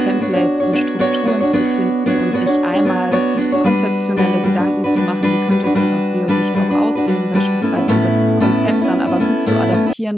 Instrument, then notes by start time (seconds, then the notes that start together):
steel-string acoustic guitar
Already playing: B3 D4 F#4 C#5
0.21 B3 D4 F#4 C#5
0.34 D4 F#4 C#5
0.60 D4 F#4 C#5
0.72 B3 D4 F#4 C#5
0.99 B3 D4 F#4 C#5
1.25 B3 D4 F#4 C#5
1.40 D4 F#4 C#5
1.53 B3 D4 F#4 C#5
2.06 B3 D4 F#4 C#5
2.33 B3 D4 F#4 C#5
2.46 D4 F#4 C#5
2.73 D4 F#4 C#5
2.85 B3 D4 F#4 C#5
3.12 B3 D4 F#4 C#5
3.36 B3 D4 F#4 C#5
3.52 D4 F#4 C#5
3.64 G3 D4 F#4 B4
4.16 G3 D4 F#4 B4
4.43 G3 D4 F#4 B4
4.57 D4 F#4 B4
4.84 D4 F#4 B4
4.95 G3 D4 F#4 B4
5.22 G3 D4 F#4 B4
5.48 G3 D4 F#4 B4
5.64 D4 F#4 B4
5.74 G3 D4 F#4 B4
6.28 G3 D4 F#4 B4
6.54 G3 D4 F#4 B4
6.69 D4 F#4 B4
6.95 D4 F#4 B4
7.06 G3 D4 F#4 B4
7.34 G3 D4 F#4 B4
7.61 A3 B3 C#4 E4
7.76 B3 C#4 E4
7.88 A2 A3 B3 C#4 E4
8.40 A2 A3 B3 C#4 E4
8.67 A3 B3 C#4 E4
8.82 B3 C#4 E4
9.07 B3 C#4 E4
9.19 A3 B3 C#4 E4
9.46 A2 A3 B3 C#4 E4
9.72 A3 B3 C#4 E4
9.86 B3 C#4 E4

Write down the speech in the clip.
Templates und Strukturen zu finden und sich einmal konzeptionelle Gedanken zu machen, wie könnte es denn aus SEO-Sicht auch aussehen beispielsweise und das Konzept dann aber gut zu adaptieren,